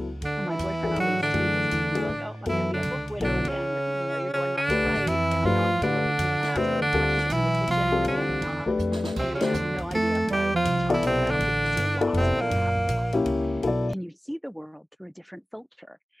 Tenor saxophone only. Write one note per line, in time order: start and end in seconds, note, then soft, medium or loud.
0.25 0.50 D4 medium
0.49 0.98 E4 medium
1.00 1.21 F#4 medium
1.23 2.30 D4 loud
2.49 2.70 E4 medium
2.74 3.07 D4 medium
3.24 3.50 D4 medium
3.49 4.33 C#4 medium
4.33 4.56 C#4 medium
4.57 5.09 D4 loud
5.08 5.47 E4 medium
5.45 5.82 F4 loud
5.83 6.59 D4 medium
6.57 6.81 C4 medium
6.82 7.34 D4 loud
7.32 7.69 E4 loud
7.70 8.04 F4 loud
8.08 8.71 D4 medium
9.19 9.32 C4 medium
9.35 9.46 C#4 medium
9.45 9.80 D4 medium
9.95 10.28 A4 medium
10.33 10.53 G4 loud
10.55 10.89 F4 medium
10.94 11.04 E4 medium
11.06 11.32 C4 loud
11.31 12.03 D4 loud
12.17 12.42 C4 medium
12.41 13.27 A#3 medium